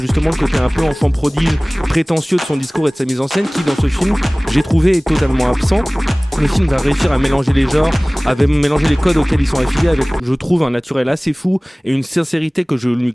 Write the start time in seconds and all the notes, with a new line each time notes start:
0.09 E1, kick, shaker
0.22 shaker
0.32 E1, open hi-hat, shaker
0.45 shaker
0.55 E1, kick, clap, shaker
0.68 shaker
0.78 cross-stick, open hi-hat, shaker
0.91 cross-stick, shaker
1.01 kick, shaker
1.15 shaker
1.24 open hi-hat, shaker
1.37 E1, shaker
1.47 kick, cross-stick, clap, shaker
1.60 E1, shaker
1.71 open hi-hat, shaker
1.83 G#1, shaker
1.94 shaker
2.07 shaker
2.17 open hi-hat, shaker
2.30 shaker
2.40 clap, shaker
2.53 shaker
2.63 open hi-hat, shaker
2.75 cross-stick, shaker
2.87 shaker
2.99 shaker
3.09 open hi-hat, shaker
3.22 shaker
3.32 clap, shaker
3.45 snare, shaker
3.55 snare, open hi-hat, shaker
3.68 snare, shaker
3.78 F#1, kick, shaker
3.91 shaker
4.01 F#1, open hi-hat, shaker
4.14 shaker
4.24 F#1, kick, clap, shaker
4.38 shaker
4.47 cross-stick, open hi-hat, shaker
4.60 cross-stick, shaker
4.71 kick, shaker
4.84 shaker
4.94 open hi-hat, shaker
5.06 F#1, shaker
5.17 kick, cross-stick, clap, shaker
5.29 F#1, shaker
5.40 open hi-hat, shaker
5.52 G#1, shaker
5.63 F#1, kick, shaker
5.76 shaker
5.86 F#1, open hi-hat, shaker
5.99 shaker
6.09 kick, clap, shaker
6.22 shaker
6.32 E1, open hi-hat, shaker
6.45 cross-stick, shaker
6.55 kick, shaker
6.68 E1, shaker
6.78 open hi-hat, shaker
6.91 F#1, shaker
7.01 kick, clap, shaker
7.14 F#1, shaker
7.24 cross-stick, open hi-hat, shaker
7.38 shaker
7.47 F#1, kick, shaker
7.61 shaker
7.71 F#1, open hi-hat, shaker
7.84 shaker
7.94 F#1, kick, clap, shaker
8.07 shaker
8.17 open hi-hat, shaker
8.29 cross-stick, shaker
8.40 kick, shaker
8.53 shaker
8.63 open hi-hat, shaker
8.75 F#1, shaker
8.86 kick, cross-stick, clap, shaker
8.98 F#1, shaker
9.09 open hi-hat, shaker
9.22 G#1, shaker
9.32 F#1, kick, shaker
9.45 shaker
9.55 F#1, open hi-hat, shaker
9.68 shaker
9.78 F#1, kick, clap, shaker
9.91 shaker
10.01 cross-stick, open hi-hat, shaker
10.14 F#1, cross-stick, shaker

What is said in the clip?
justement le côté un peu enfant prodige, prétentieux de son discours et de sa mise en scène, qui dans ce film, j'ai trouvé est totalement absent. Le film va réussir à mélanger les genres, à mélanger les codes auxquels ils sont affiliés avec, je trouve, un naturel assez fou et une sincérité que je ne lui